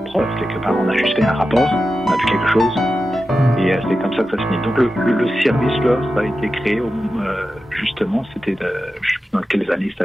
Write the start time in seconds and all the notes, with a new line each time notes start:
Already playing: G5
0.19 A1
0.68 G3 A3 B3 C#4 F#4
1.03 D5
1.21 D2 E5
1.56 F#5
1.71 F#3 C#4 D4 E4
2.07 B5
2.23 A1
2.60 A5
2.75 F#3 C#4 D4 E4 F#5
3.13 E5
3.29 A1 C#3 D5
3.83 F#3 C#4 D4 E4
4.38 A1
4.96 F#3 C#4 D4 E4
5.50 D2 C#3
5.58 E4
5.63 F#4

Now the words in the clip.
preuve. Quelque part, on a juste fait un rapport, on a vu quelque chose, et euh, c'est comme ça que ça se finit. Donc le, le, le service là, ça a été créé au moment, euh, justement, c'était, je sais dans quelles années ça